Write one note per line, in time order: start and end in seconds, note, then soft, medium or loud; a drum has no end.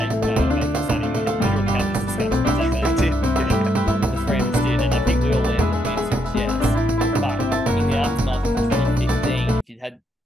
0.00 0.19 A1 medium
0.00 0.35 E3 soft
0.00 0.21 G3 medium
0.00 0.21 C4 medium
0.00 0.21 E4 medium
0.00 0.11 C5 soft
0.00 0.12 E5 soft
0.00 0.11 A5 medium
0.10 0.20 A3 medium
0.10 muted cavaquinho stroke soft
0.10 pandeiro medium
0.22 0.35 A2 medium
0.22 0.37 A3 medium
0.22 0.62 A3 medium
0.22 0.62 C4 medium
0.22 0.63 F4 medium
0.22 0.37 C5 soft
0.22 0.37 E5 soft
0.22 0.36 A5 soft
0.22 pandeiro medium
0.36 0.83 D2 loud
0.36 0.88 D3 medium
0.36 0.51 C4 medium
0.36 0.50 D4 medium
0.36 0.50 A4 medium
0.36 0.51 C5 medium
0.36 0.49 F5 medium
0.36 pandeiro medium
0.50 0.87 D4 loud
0.50 0.62 A4 soft
0.50 0.62 C5 soft
0.50 0.63 F5 soft
0.50 pandeiro soft
0.61 0.88 A3 medium
0.61 0.88 C4 medium
0.61 0.89 F4 medium
0.61 muted cavaquinho stroke soft
0.61 pandeiro medium
0.74 1.02 A4 soft
0.74 1.02 C5 medium
0.74 1.01 F5 medium
0.74 pandeiro medium
0.89 1.35 D2 medium
0.89 1.39 A2 medium
0.89 1.16 D4 medium
0.89 pandeiro medium
1.03 1.25 A3 medium
1.03 1.25 C4 medium
1.03 1.25 F4 medium
1.03 1.14 A4 soft
1.03 1.15 C5 soft
1.03 1.15 F5 soft
1.03 pandeiro soft
1.14 1.42 A3 medium
1.14 1.28 D4 soft
1.14 1.27 A4 medium
1.14 1.27 C5 soft
1.14 1.26 F5 medium
1.14 pandeiro medium
1.27 1.63 F3 medium
1.27 1.63 B3 medium
1.27 1.64 D4 medium
1.27 1.41 A4 medium
1.27 1.41 C5 medium
1.27 1.40 F5 medium
1.27 pandeiro medium
1.40 1.76 G1 medium
1.40 1.92 G2 medium
1.40 2.22 G3 medium
1.40 1.54 F4 medium
1.40 1.54 G4 medium
1.40 1.54 B4 medium
1.40 1.54 D5 medium
1.40 pandeiro medium
1.55 1.66 G4 soft
1.55 1.67 B4 soft
1.55 1.67 D5 soft
1.55 pandeiro soft
1.66 2.03 F3 medium
1.66 2.03 B3 medium
1.66 2.03 D4 medium
1.66 1.79 F4 medium
1.66 1.79 G4 medium
1.66 1.79 B4 medium
1.66 1.78 D5 medium
1.66 pandeiro medium
1.79 1.92 D2 medium
1.79 2.06 G4 medium
1.79 2.06 B4 medium
1.79 2.05 D5 medium
1.79 pandeiro medium
1.94 2.28 G1 medium
1.94 2.44 D3 soft
1.94 pandeiro medium
2.06 2.42 F3 medium
2.06 2.42 B3 medium
2.06 2.42 D4 medium
2.06 2.18 G4 soft
2.06 2.18 B4 soft
2.06 2.18 D5 medium
2.06 pandeiro soft
2.18 2.33 A3 medium
2.18 muted cavaquinho stroke soft
2.18 pandeiro medium
2.31 2.43 B1 medium
2.31 2.46 C4 medium
2.31 2.44 G4 soft
2.31 2.45 B4 soft
2.31 2.44 D5 soft
2.31 pandeiro medium
2.45 2.91 C2 loud
2.45 2.95 C3 medium
2.45 2.55 G3 medium
2.45 2.55 B3 medium
2.45 2.59 D4 loud
2.45 2.55 E4 medium
2.45 2.58 G4 medium
2.45 2.59 B4 medium
2.45 2.58 C5 medium
2.45 2.59 E5 medium
2.45 pandeiro medium
2.58 2.81 G3 medium
2.58 2.81 B3 medium
2.58 2.81 E4 medium
2.58 2.65 E4 medium
2.58 2.70 B4 soft
2.58 2.70 C5 soft
2.58 2.71 E5 soft
2.58 pandeiro soft
2.71 muted cavaquinho stroke soft
2.71 pandeiro medium
2.82 3.19 G3 medium
2.82 3.19 B3 medium
2.82 2.98 E4 medium
2.82 3.19 E4 medium
2.82 3.10 B4 medium
2.82 3.10 C5 medium
2.82 3.09 E5 medium
2.82 pandeiro medium
2.96 3.43 C2 medium
2.96 3.47 G2 medium
2.96 3.25 D4 medium
2.96 pandeiro medium
3.11 3.23 B4 soft
3.11 3.22 C5 soft
3.11 3.23 E5 soft
3.11 pandeiro soft
3.21 3.44 G3 medium
3.21 3.45 B3 medium
3.21 3.51 C4 medium
3.21 3.45 E4 medium
3.21 3.35 G4 medium
3.21 3.36 B4 medium
3.21 3.36 C5 soft
3.21 pandeiro medium
3.25 3.34 E5 medium
3.36 3.49 B4 medium
3.36 3.50 C5 medium
3.36 3.49 E5 medium
3.36 pandeiro medium
3.48 3.84 G2 loud
3.48 3.99 C3 medium
3.48 3.84 G3 medium
3.48 3.99 A3 medium
3.48 3.84 B3 medium
3.48 3.84 E4 medium
3.48 3.63 G4 medium
3.48 pandeiro medium
3.52 3.64 B4 medium
3.52 3.63 C5 medium
3.52 3.64 E5 medium
3.64 3.75 B4 soft
3.64 3.75 C5 soft
3.64 3.76 E5 medium
3.64 pandeiro soft
3.75 3.88 G4 medium
3.75 3.88 B4 medium
3.75 3.88 C5 medium
3.75 3.87 E5 medium
3.75 pandeiro medium
3.86 3.99 G2 medium
3.86 4.09 G3 medium
3.86 4.10 B3 medium
3.86 4.10 E4 medium
3.86 4.15 B4 medium
3.86 4.14 E5 medium
3.86 pandeiro medium
3.90 4.15 C5 medium
4.00 4.36 C2 medium
4.00 4.51 G2 medium
4.00 pandeiro medium
4.14 4.37 G3 medium
4.14 4.37 B3 medium
4.14 4.37 E4 medium
4.14 4.28 B4 soft
4.14 4.28 E5 medium
4.14 pandeiro soft
4.19 4.27 C5 soft
4.27 4.42 G3 medium
4.27 muted cavaquinho stroke soft
4.27 pandeiro medium
4.38 4.51 C3 medium
4.38 4.62 F#3 medium
4.38 4.62 A3 medium
4.38 4.54 B3 medium
4.38 4.62 D4 medium
4.38 4.53 B4 soft
4.38 4.54 C5 soft
4.38 4.53 E5 soft
4.38 pandeiro medium
4.52 4.98 B1 loud
4.52 5.03 B2 medium
4.52 4.81 D4 medium
4.52 4.67 D4 medium
4.52 4.67 A4 medium
4.52 pandeiro medium
4.57 4.68 B4 medium
4.57 4.68 D5 medium
4.66 4.89 F#3 medium
4.66 4.89 A3 medium
4.66 4.89 D4 medium
4.66 4.80 B4 soft
4.66 4.80 D5 soft
4.66 pandeiro soft
4.71 4.80 A4 soft
4.78 5.06 C#4 medium
4.78 muted cavaquinho stroke soft
4.78 pandeiro medium
4.90 5.27 F#3 medium
4.90 5.27 A3 medium
4.90 5.27 D4 medium
4.90 5.19 B4 medium
4.90 5.18 D5 medium
4.90 pandeiro medium
4.95 5.19 A4 medium
5.05 5.50 B1 medium
5.05 5.56 F#2 medium
5.05 5.33 B3 medium
5.05 pandeiro medium
5.21 5.33 A4 soft
5.21 5.33 B4 soft
5.21 5.32 D5 soft
5.21 pandeiro soft
5.30 5.56 F#3 soft
5.30 5.58 A3 medium
5.30 5.56 A3 medium
5.30 5.56 D4 soft
5.30 5.45 D4 soft
5.30 pandeiro medium
5.34 5.46 A4 soft
5.34 5.45 B4 medium
5.34 5.44 D5 medium
5.44 5.58 A4 soft
5.44 5.58 B4 medium
5.44 5.57 D5 medium
5.44 pandeiro medium
5.58 5.80 E2 medium
5.58 6.08 E3 medium
5.58 6.33 G#3 medium
5.58 5.67 B3 soft
5.58 5.71 D4 medium
5.58 5.68 D4 soft
5.58 5.68 G#4 medium
5.58 5.71 G#4 medium
5.58 5.72 B4 medium
5.58 5.72 E5 medium
5.58 pandeiro medium
5.72 5.94 B3 medium
5.72 5.94 D4 medium
5.72 5.94 G#4 medium
5.72 5.84 G#4 soft
5.72 5.85 B4 soft
5.72 5.85 E5 soft
5.72 pandeiro soft
5.83 6.07 D1 medium
5.83 5.97 D4 medium
5.83 5.97 G#4 medium
5.83 5.96 B4 medium
5.83 5.95 E5 medium
5.83 pandeiro medium
5.96 6.32 B3 medium
5.96 6.32 D4 medium
5.96 6.32 G#4 medium
5.96 6.23 G#4 medium
5.96 6.23 B4 medium
5.96 6.22 E5 medium
5.96 pandeiro medium
6.10 6.34 E1 medium
6.10 6.60 B2 medium
6.10 pandeiro medium
6.24 6.35 G#4 soft
6.24 6.36 B4 soft
6.24 6.36 E5 soft
6.24 pandeiro soft
6.34 6.60 G#1 medium
6.34 6.48 G#3 medium
6.34 6.60 B3 medium
6.34 6.60 D4 medium
6.34 6.61 G#4 medium
6.34 muted cavaquinho stroke soft
6.34 pandeiro medium
6.46 6.62 C4 medium
6.46 6.62 B4 soft
6.46 6.61 E5 soft
6.46 pandeiro medium
6.51 6.62 G#4 soft
6.60 7.07 A1 loud
6.60 7.12 A2 medium
6.60 6.70 G3 medium
6.60 6.70 C4 medium
6.60 6.75 D4 medium
6.60 6.70 E4 medium
6.60 6.74 G4 medium
6.60 6.74 C5 medium
6.60 6.75 E5 medium
6.60 6.74 A5 medium
6.60 pandeiro medium
6.74 6.98 G3 medium
6.74 6.98 C4 medium
6.74 6.96 E4 medium
6.74 6.98 E4 medium
6.74 6.86 C5 soft
6.74 6.87 E5 soft
6.74 6.87 A5 soft
6.74 pandeiro soft
6.87 muted cavaquinho stroke soft
6.87 pandeiro medium
6.98 7.36 G3 medium
6.98 7.36 C4 medium
6.98 7.13 E4 medium
6.98 7.36 E4 medium
6.98 7.26 E5 medium
6.98 7.26 A5 medium
6.98 pandeiro medium
7.02 7.27 C5 medium
7.13 7.59 G1 medium
7.13 7.64 E3 medium
7.13 7.41 D4 medium
7.13 pandeiro medium
7.28 7.39 C5 soft
7.28 7.40 E5 soft
7.28 7.40 A5 soft
7.28 pandeiro soft
7.39 7.57 G3 soft
7.39 7.64 C4 medium
7.39 7.57 C4 medium
7.39 7.57 E4 medium
7.39 7.52 G4 soft
7.39 7.52 C5 medium
7.39 7.51 E5 medium
7.39 7.50 A5 soft
7.39 pandeiro medium
7.51 7.65 C5 medium
7.51 7.65 E5 medium
7.51 7.65 A5 medium
7.51 pandeiro medium
7.66 8.00 F#1 medium
7.66 8.16 F#2 medium
7.66 7.75 E3 medium
7.66 8.15 A#3 medium
7.66 7.75 A#3 medium
7.66 7.75 C#4 medium
7.66 7.78 E4 medium
7.66 7.79 A#4 medium
7.66 7.79 C#5 medium
7.66 7.78 F#5 medium
7.66 pandeiro medium
7.79 8.02 E3 medium
7.79 8.02 A#3 medium
7.79 8.02 C#4 medium
7.79 7.90 A#4 soft
7.79 7.90 C#5 soft
7.79 7.91 F#5 soft
7.79 pandeiro soft
7.90 8.04 E4 medium
7.90 8.03 A#4 medium
7.90 8.03 C#5 medium
7.90 8.01 F#5 medium
7.90 pandeiro medium
8.03 8.16 C#2 medium
8.03 8.40 E3 medium
8.03 8.40 A#3 medium
8.03 8.40 C#4 medium
8.03 8.30 A#4 medium
8.03 8.30 C#5 medium
8.03 8.29 F#5 medium
8.03 pandeiro medium
8.18 8.52 F#1 medium
8.18 8.68 C#3 medium
8.18 pandeiro medium
8.31 8.43 A#4 soft
8.31 8.43 C#5 soft
8.31 8.44 F#5 medium
8.31 pandeiro soft
8.43 8.68 E3 medium
8.43 8.68 A#3 medium
8.43 8.55 A#3 medium
8.43 8.68 C#4 medium
8.43 muted cavaquinho stroke soft
8.43 pandeiro medium
8.55 8.68 G#1 medium
8.55 8.71 A#3 medium
8.55 8.70 A#4 soft
8.55 8.69 C#5 soft
8.55 8.68 F#5 soft
8.55 pandeiro medium
8.70 9.15 B1 loud
8.70 9.20 B2 medium
8.70 8.79 F3 medium
8.70 8.79 A3 medium
8.70 8.85 C#4 medium
8.70 8.79 D4 medium
8.70 8.82 F4 medium
8.70 8.83 A4 medium
8.70 8.83 B4 medium
8.70 8.82 D5 medium
8.70 pandeiro medium
8.83 9.06 F3 medium
8.83 9.06 A3 medium
8.83 9.07 D4 medium
8.83 9.21 D4 medium
8.83 8.95 A4 soft
8.83 8.95 B4 soft
8.83 8.95 D5 medium
8.83 pandeiro soft
8.95 muted cavaquinho stroke soft
8.95 pandeiro medium
9.07 9.44 F3 medium
9.07 9.44 A3 medium
9.07 9.45 D4 medium
9.07 9.35 A4 medium
9.07 9.34 B4 medium
9.07 9.34 D5 medium
9.07 pandeiro medium
9.23 9.61 B1 medium
9.23 9.61 B2 medium
9.23 9.29 D4 medium
9.23 pandeiro medium
9.36 9.47 A4 soft
9.36 9.48 B4 soft
9.36 9.48 D5 soft
9.36 pandeiro soft
9.47 9.61 F3 soft
9.47 9.61 A3 medium
9.47 9.61 D4 medium
9.47 9.61 F4 soft
9.47 9.61 A4 medium
9.47 9.60 B4 medium
9.47 9.59 D5 medium
9.47 pandeiro medium